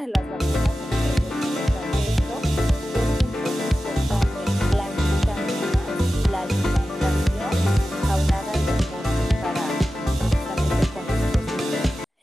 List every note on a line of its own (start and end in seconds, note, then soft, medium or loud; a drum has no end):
0.15 0.51 D3 medium
0.15 0.51 F3 medium
0.15 0.51 A3 medium
0.15 0.51 C4 medium
0.15 0.25 D4 medium
0.15 0.51 E4 medium
0.15 kick loud
0.29 0.35 A4 medium
0.40 0.50 D2 medium
0.40 0.45 F4 medium
0.40 cross-stick medium
0.40 open hi-hat medium
0.54 0.62 A1 medium
0.54 0.88 D3 medium
0.54 0.89 F3 medium
0.54 0.89 A3 medium
0.54 0.89 C4 medium
0.54 0.60 F4 medium
0.54 0.89 E5 medium
0.66 0.73 D5 medium
0.66 kick medium
0.80 0.83 A4 medium
0.91 1.09 A1 medium
0.91 1.27 D3 medium
0.91 1.27 F3 medium
0.91 1.27 A3 medium
0.91 1.27 C4 medium
0.91 0.95 G4 medium
0.91 1.28 E5 medium
0.91 open hi-hat loud
1.05 1.11 D4 medium
1.17 1.26 A1 medium
1.17 1.27 A3 medium
1.17 kick loud
1.30 1.52 D3 medium
1.30 1.53 F3 medium
1.30 1.53 A3 medium
1.30 1.53 C4 medium
1.30 1.53 D4 loud
1.30 1.36 A4 medium
1.41 1.46 F4 medium
1.41 cross-stick medium
1.41 open hi-hat loud
1.55 1.78 D3 medium
1.55 1.78 F3 medium
1.55 1.78 A3 medium
1.55 1.78 C4 medium
1.55 1.65 D4 medium
1.55 1.78 E4 medium
1.68 kick medium
1.81 1.94 D3 medium
1.81 1.94 F3 medium
1.81 1.94 A3 medium
1.81 1.94 C4 medium
1.81 1.94 E4 medium
1.81 1.85 A4 medium
1.93 2.02 C2 loud
1.93 1.97 G4 medium
1.93 open hi-hat loud
2.07 2.14 A1 medium
2.07 2.13 A3 medium
2.18 2.54 D3 medium
2.18 2.54 F3 medium
2.18 2.55 A3 medium
2.18 2.55 C4 medium
2.18 2.29 D4 medium
2.18 2.55 E4 medium
2.18 kick loud
2.32 2.38 A4 medium
2.43 2.53 D2 medium
2.43 2.48 F4 medium
2.43 cross-stick medium
2.43 open hi-hat loud
2.57 2.65 A1 medium
2.57 2.92 D3 medium
2.57 2.92 F3 medium
2.57 2.92 A3 medium
2.57 2.92 C4 medium
2.57 2.63 F4 medium
2.57 2.92 E5 loud
2.69 2.76 D5 medium
2.69 kick loud
2.83 2.86 A4 medium
2.94 3.13 A1 medium
2.94 3.30 D3 medium
2.94 3.30 F3 medium
2.94 3.31 A3 medium
2.94 3.31 C4 medium
2.94 2.99 G4 medium
2.94 3.31 E5 medium
2.94 open hi-hat medium
3.08 3.14 D4 medium
3.20 3.29 A1 medium
3.20 3.30 A3 medium
3.20 kick loud
3.33 3.56 D3 medium
3.33 3.56 F3 medium
3.33 3.56 A3 medium
3.33 3.56 C4 medium
3.33 3.56 D4 medium
3.33 3.40 A4 medium
3.45 3.50 F4 medium
3.45 cross-stick medium
3.45 open hi-hat loud
3.59 3.81 D3 medium
3.59 3.81 F3 medium
3.59 3.81 A3 medium
3.59 3.81 C4 medium
3.59 3.68 D4 medium
3.59 3.82 E4 medium
3.70 3.78 D4 medium
3.70 kick loud
3.70 open hi-hat medium
3.84 3.97 D3 medium
3.84 3.97 F3 medium
3.84 3.97 A3 medium
3.84 3.97 C4 medium
3.84 3.97 E4 medium
3.84 3.88 A4 medium
3.96 4.05 C2 medium
3.96 4.00 G4 medium
3.96 open hi-hat medium
4.10 4.18 A1 medium
4.10 4.16 A3 medium
4.21 4.57 D3 medium
4.21 4.57 F3 medium
4.21 4.57 G3 medium
4.21 4.57 B3 medium
4.21 4.58 F4 medium
4.21 4.32 G4 medium
4.21 kick loud
4.35 4.41 D5 medium
4.46 4.56 G2 medium
4.46 4.51 B4 medium
4.46 cross-stick medium
4.46 open hi-hat loud
4.60 4.69 G1 medium
4.60 4.95 D3 medium
4.60 4.95 F3 medium
4.60 4.95 G3 medium
4.60 4.95 B3 medium
4.60 4.95 F4 medium
4.60 4.67 B4 medium
4.72 4.79 G5 medium
4.72 kick medium
4.86 4.90 D5 medium
4.97 5.16 D2 medium
4.97 5.33 D3 medium
4.97 5.34 F3 medium
4.97 5.34 G3 medium
4.97 5.34 B3 medium
4.97 5.34 F4 medium
4.97 5.02 B4 medium
4.97 open hi-hat loud
5.12 5.18 G4 medium
5.23 5.32 G1 medium
5.23 5.34 D4 medium
5.23 kick loud
5.36 5.59 D3 medium
5.36 5.59 F3 medium
5.36 5.59 G3 medium
5.36 5.59 B3 medium
5.36 5.59 E4 loud
5.36 5.43 D5 medium
5.48 5.53 B4 medium
5.48 cross-stick medium
5.48 open hi-hat loud
5.62 5.84 D3 medium
5.62 5.84 F3 medium
5.62 5.85 G3 medium
5.62 5.85 B3 medium
5.62 5.85 F4 medium
5.62 5.71 G4 medium
5.74 5.81 G4 medium
5.74 kick medium
5.87 6.00 D3 medium
5.87 6.00 F3 medium
5.87 6.00 G3 medium
5.87 6.00 B3 medium
5.87 6.00 F4 medium
5.87 5.91 D5 medium
5.99 6.09 F2 medium
5.99 6.04 B4 medium
5.99 open hi-hat loud
6.13 6.21 G1 medium
6.13 6.19 D4 medium
6.24 6.61 D3 medium
6.24 6.61 F3 medium
6.24 6.61 G3 medium
6.24 6.61 B3 medium
6.24 6.61 F4 medium
6.24 6.35 G4 medium
6.24 kick loud
6.39 6.45 D5 medium
6.50 6.60 G2 medium
6.50 6.55 B4 medium
6.50 cross-stick medium
6.50 open hi-hat loud
6.64 6.72 G1 medium
6.64 6.98 D3 medium
6.64 6.98 F3 medium
6.64 6.99 G3 medium
6.64 6.99 B3 medium
6.64 6.99 F4 loud
6.64 6.70 B4 medium
6.75 6.83 G5 medium
6.75 kick loud
6.89 6.93 D5 medium
7.00 7.19 D2 medium
7.00 7.37 D3 medium
7.00 7.37 F3 medium
7.00 7.37 G3 medium
7.00 7.37 B3 medium
7.00 7.37 F4 medium
7.00 7.05 B4 medium
7.00 open hi-hat loud
7.15 7.21 G4 medium
7.26 7.36 G1 medium
7.26 7.37 D4 loud
7.26 kick loud
7.40 7.62 D3 medium
7.40 7.62 F3 medium
7.40 7.63 G3 medium
7.40 7.63 B3 medium
7.40 7.63 E4 medium
7.40 7.46 D5 medium
7.52 7.66 F2 medium
7.52 7.56 B4 medium
7.52 cross-stick medium
7.52 open hi-hat loud
7.65 7.74 G2 medium
7.65 7.88 D3 medium
7.65 7.88 F3 medium
7.65 7.88 G3 medium
7.65 7.88 B3 medium
7.65 7.88 F4 medium
7.65 7.75 G4 medium
7.77 7.85 G4 medium
7.77 kick medium
7.77 open hi-hat medium
7.91 8.04 D3 medium
7.91 8.04 F3 medium
7.91 8.04 G3 medium
7.91 8.04 B3 medium
7.91 8.04 F4 medium
7.91 7.95 D5 medium
8.03 8.35 D2 medium
8.03 8.07 B4 medium
8.03 open hi-hat loud
8.17 8.23 D4 medium
8.28 8.64 D3 medium
8.28 8.64 F3 medium
8.28 8.65 A3 medium
8.28 8.65 C4 medium
8.28 8.39 D4 medium
8.28 8.65 E4 medium
8.28 kick loud
8.42 8.48 A4 medium
8.54 8.63 D2 medium
8.54 8.58 F4 medium
8.54 cross-stick medium
8.54 open hi-hat medium
8.67 8.76 A1 medium
8.67 9.02 D3 medium
8.67 9.02 F3 medium
8.67 9.02 A3 medium
8.67 9.02 C4 medium
8.67 8.74 F4 medium
8.67 9.02 E5 loud
8.79 8.86 D5 medium
8.79 kick medium
8.79 snare medium
8.93 8.97 A4 medium
9.04 9.22 A1 medium
9.04 9.40 D3 medium
9.04 9.40 F3 medium
9.04 9.40 A3 medium
9.04 9.41 C4 medium
9.04 9.09 G4 medium
9.04 9.41 E5 medium
9.04 open hi-hat medium
9.19 9.25 D4 medium
9.30 9.40 A1 medium
9.30 9.41 A3 loud
9.30 kick loud
9.44 9.66 D3 medium
9.44 9.66 F3 medium
9.44 9.66 A3 medium
9.44 9.66 C4 medium
9.44 9.66 D4 loud
9.44 9.50 A4 medium
9.55 9.60 F4 medium
9.55 cross-stick medium
9.55 open hi-hat medium
9.69 9.91 D3 medium
9.69 9.91 F3 medium
9.69 9.91 A3 medium
9.69 9.92 C4 medium
9.69 9.78 D4 medium
9.69 9.92 E4 medium
9.80 9.88 D4 medium
9.80 kick medium
9.80 snare medium
9.94 10.07 D3 medium
9.94 10.07 F3 medium
9.94 10.07 A3 medium
9.94 10.07 C4 medium
9.94 10.07 E4 medium
9.94 9.98 A4 medium
10.06 10.16 C2 medium
10.06 10.11 G4 medium
10.06 open hi-hat loud
10.20 10.28 A1 medium
10.20 10.26 A3 medium
10.31 10.67 D3 medium
10.31 10.68 F3 medium
10.31 10.68 A3 medium
10.31 10.68 C4 medium
10.31 10.42 D4 medium
10.31 10.68 E4 medium
10.31 kick loud
10.46 10.52 A4 medium
10.57 10.67 D2 medium
10.57 10.62 F4 medium
10.57 cross-stick medium
10.57 open hi-hat loud
10.70 10.79 A1 medium
10.70 11.05 D3 medium
10.70 11.05 F3 medium
10.70 11.05 A3 medium
10.70 11.05 C4 medium
10.70 10.77 F4 medium
10.70 11.05 E5 loud
10.82 10.90 D5 medium
10.82 kick medium
10.82 snare loud
10.97 11.00 A4 medium
11.07 11.26 A1 medium
11.07 11.44 D3 medium
11.07 11.44 F3 medium
11.07 11.44 A3 medium
11.07 11.44 C4 medium
11.07 11.12 G4 medium
11.07 11.44 E5 medium
11.07 open hi-hat medium
11.22 11.28 D4 medium
11.34 11.43 A1 loud
11.34 11.44 A3 medium
11.34 kick loud
11.47 11.69 D3 medium
11.47 11.70 F3 medium
11.47 11.70 A3 medium
11.47 11.70 C4 medium
11.47 11.70 D4 medium
11.47 11.53 A4 medium
11.47 snare soft
11.59 11.63 F4 medium
11.59 cross-stick medium
11.59 open hi-hat loud
11.73 11.95 D3 medium
11.73 11.95 F3 medium
11.73 11.95 A3 medium
11.73 11.95 C4 medium
11.73 11.81 D4 medium
11.73 11.95 E4 medium
11.84 11.91 D4 medium
11.84 kick medium
11.84 snare loud
11.84 open hi-hat medium
11.98 12.04 D3 medium
11.98 12.04 F3 medium
11.98 12.04 A3 medium
11.98 12.04 C4 medium
11.98 12.04 E4 medium
11.98 12.02 A4 medium